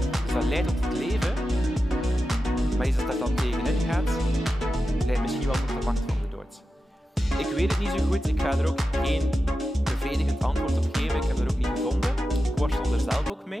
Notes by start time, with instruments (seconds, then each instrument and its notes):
Already playing: string machine D#3 F#3 B3 D#4, synth pluck B3 D#4 F4
0.02 clean electric guitar C#4, closed hi-hat, shaker
0.14 muted clean electric guitar stroke, kick, clap, closed hi-hat, shaker
0.29 sub bass A#1, synth pluck B3 D#4 F#4, closed hi-hat, shaker
0.41 sub bass A1, clean electric guitar F#4, open hi-hat, shaker
0.56 sub bass A#1, clean electric guitar D#4, closed hi-hat, shaker
0.68 sub bass B1, clean electric guitar B3, string machine C#4, kick, closed hi-hat, shaker
0.83 synth pluck B3 D#4 F#4, muted clean electric guitar stroke, closed hi-hat, shaker
0.95 clean electric guitar C#4, open hi-hat, shaker
1.10 sub bass B1, closed hi-hat, shaker
1.23 clean electric guitar B3, kick, clap, closed hi-hat, shaker
1.37 synth pluck B3 D#4 F#4, closed hi-hat, shaker
1.49 sub bass A#1, muted clean electric guitar stroke, open hi-hat, shaker
1.64 clean electric guitar D#4, closed hi-hat, shaker
1.76 sub bass A#1, muted clean electric guitar stroke, kick, closed hi-hat, shaker
1.91 synth pluck B3 D#4 F#4, clean electric guitar C#4, closed hi-hat, shaker
2.04 sub bass B1, clean electric guitar B3, open hi-hat, shaker
2.18 closed hi-hat, shaker
2.31 clean electric guitar A#3, kick, clap, closed hi-hat, shaker
2.45 sub bass A#1, synth pluck B3 D#4 F#4, muted clean electric guitar stroke, closed hi-hat, shaker
2.57 sub bass G1, open hi-hat, shaker
2.72 sub bass G#1, clean electric guitar G#3, closed hi-hat, shaker
2.85 sub bass A1, string machine E3 A3 B3 A4, kick, closed hi-hat, shaker
2.99 synth pluck B3 E4 A4, muted clean electric guitar stroke, closed hi-hat, shaker
3.11 clean electric guitar D#4, open hi-hat, shaker
3.26 sub bass A1, clean electric guitar C#4, closed hi-hat, shaker
3.39 muted clean electric guitar stroke, kick, clap, closed hi-hat, shaker
3.53 synth pluck B3 E4 A4, closed hi-hat, shaker
3.66 sub bass G#1, clean electric guitar D#4, open hi-hat, shaker
3.80 clean electric guitar E4, closed hi-hat, shaker
3.92 sub bass G#1, clean electric guitar D#4, kick, closed hi-hat, shaker
4.07 synth pluck B3 E4 B4, closed hi-hat, shaker
4.20 sub bass A1, open hi-hat, shaker
4.34 clean electric guitar C#4, closed hi-hat, shaker
4.47 muted clean electric guitar stroke, kick, clap, closed hi-hat, shaker
4.61 sub bass G#1, synth pluck B3 E4 A4, closed hi-hat, shaker
4.74 sub bass E1, clean electric guitar E4, open hi-hat, shaker
4.88 sub bass F1, clean electric guitar D#4, closed hi-hat, shaker
5.01 sub bass F#1, string machine C#3 G#3 A#3 F#4, clean electric guitar F#4, kick, closed hi-hat, shaker
5.15 synth pluck A#3 F#4 G#4, muted clean electric guitar stroke, closed hi-hat, shaker
5.28 clean electric guitar D#4, open hi-hat, shaker
5.42 sub bass F#1, closed hi-hat, shaker
5.55 clean electric guitar C#4, kick, clap, closed hi-hat, shaker
5.69 synth pluck A#3 F#4 G#4, clap, closed hi-hat, shaker
5.82 sub bass F#1, muted clean electric guitar stroke, open hi-hat, shaker
5.96 clean electric guitar A#3, closed hi-hat, shaker
6.09 kick, snare
7.17 sub bass C#2, kick, closed hi-hat, crash, shaker
7.31 synth pluck C#4 F4 G#4 C#5, muted clean electric guitar stroke, closed hi-hat, shaker
7.44 clean electric guitar D#4, open hi-hat, shaker
7.58 sub bass C#2, clean electric guitar C#4, closed hi-hat, shaker
7.71 muted clean electric guitar stroke, kick, clap, closed hi-hat, shaker
7.85 synth pluck C#4 F4 G#4 C#5, closed hi-hat, shaker
7.98 sub bass C#2, clean electric guitar D#4, open hi-hat, shaker
8.12 clean electric guitar F4, closed hi-hat, shaker
8.25 sub bass C#2, clean electric guitar D#4, kick, closed hi-hat, shaker
8.39 synth pluck C#4 F4 G#4 C#5, muted clean electric guitar stroke, closed hi-hat, shaker
8.52 sub bass D#2, open hi-hat, shaker
8.67 clean electric guitar C#4, closed hi-hat, shaker
8.79 muted clean electric guitar stroke, kick, clap, closed hi-hat, shaker
8.93 sub bass C#2, synth pluck C#4 F4 G#4 C#5, closed hi-hat, shaker
9.06 sub bass B1, clean electric guitar F4, open hi-hat, shaker
9.20 sub bass C2, clean electric guitar D#4, closed hi-hat, shaker
9.33 sub bass C#2, clean electric guitar C#4, kick, closed hi-hat, shaker
9.47 synth pluck C#4 F4 G#4 C#5, muted clean electric guitar stroke, closed hi-hat, shaker
9.60 clean electric guitar D#4, open hi-hat, shaker
9.75 sub bass C#2, closed hi-hat, shaker
9.87 clean electric guitar C#4, kick, clap, closed hi-hat, shaker
10.01 synth pluck C#4 F4 G#4 C#5, closed hi-hat, shaker
10.14 sub bass C#2, muted clean electric guitar stroke, open hi-hat, shaker
10.29 clean electric guitar F4, closed hi-hat, shaker
10.41 sub bass C#2, muted clean electric guitar stroke, kick, closed hi-hat, shaker
10.56 synth pluck C#4 F4 G#4 C#5, clean electric guitar D#4, closed hi-hat, shaker
10.68 sub bass D#2, clean electric guitar C#4, open hi-hat, shaker
10.83 closed hi-hat, shaker
10.95 clean electric guitar A#3, kick, clap, closed hi-hat, shaker
11.10 sub bass C#2, synth pluck C#4 F4 G#4 A#4, closed hi-hat, shaker
11.22 sub bass A1, open hi-hat, shaker
11.37 sub bass A#1, clean electric guitar G#3, closed hi-hat, shaker
11.49 sub bass B1, kick, closed hi-hat, shaker
11.64 synth pluck B3 D#4 G#4 B4, muted clean electric guitar stroke, closed hi-hat, shaker
11.76 clean electric guitar D#4, open hi-hat, shaker
11.91 sub bass B1, clean electric guitar C#4, closed hi-hat, shaker
12.03 muted clean electric guitar stroke, kick, clap, closed hi-hat, shaker
12.18 synth pluck B3 D#4 G#4 B4, closed hi-hat, shaker
12.30 sub bass A#1, clean electric guitar D#4, open hi-hat, shaker
12.45 clean electric guitar F#4, closed hi-hat, shaker
12.57 sub bass A#1, clean electric guitar D#4, kick, closed hi-hat, shaker
12.72 synth pluck B3 D#4 G#4 B4, muted clean electric guitar stroke, closed hi-hat, shaker
12.85 sub bass B1, open hi-hat, shaker
12.99 clean electric guitar C#4, closed hi-hat, shaker
13.12 muted clean electric guitar stroke, kick, clap, closed hi-hat, shaker
13.26 sub bass A#1, synth pluck B3 D#4 G#4 C#5, closed hi-hat, shaker